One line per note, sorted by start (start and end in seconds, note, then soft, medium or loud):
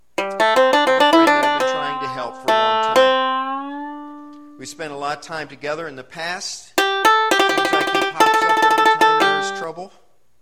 0.18 0.37 G3 soft
0.40 0.56 A3 soft
0.56 0.72 C4 soft
0.73 0.86 D4 medium
0.87 1.00 C4 soft
1.00 1.12 D4 soft
1.13 1.27 E4 medium
1.27 1.42 D4 medium
1.43 1.60 D4 medium
1.60 2.43 C4 soft
2.48 2.93 A3 soft
2.96 3.47 C4 medium
3.47 3.79 C#4 medium
3.79 5.77 D4 medium
6.78 7.03 G4 medium
7.05 7.28 A4 medium
7.31 7.38 G4 medium
7.39 7.47 G4 medium
7.49 7.55 G4 medium
7.57 7.63 G4 soft
7.65 7.71 G4 medium
7.73 7.79 G4 soft
7.81 7.86 G4 soft
7.87 7.93 G4 soft
7.95 8.00 G4 soft
8.01 8.08 G4 soft
8.20 8.25 A4 medium
8.26 8.32 A4 soft
8.34 8.40 A4 soft
8.42 8.48 A4 soft
8.49 8.55 A4 soft
8.57 8.61 A4 soft
8.62 8.69 A4 soft
8.70 8.77 A4 soft
8.78 8.84 A4 soft
8.85 8.92 A4 soft
9.01 9.21 A4 medium
9.20 9.64 G3 soft
9.20 9.64 G4 medium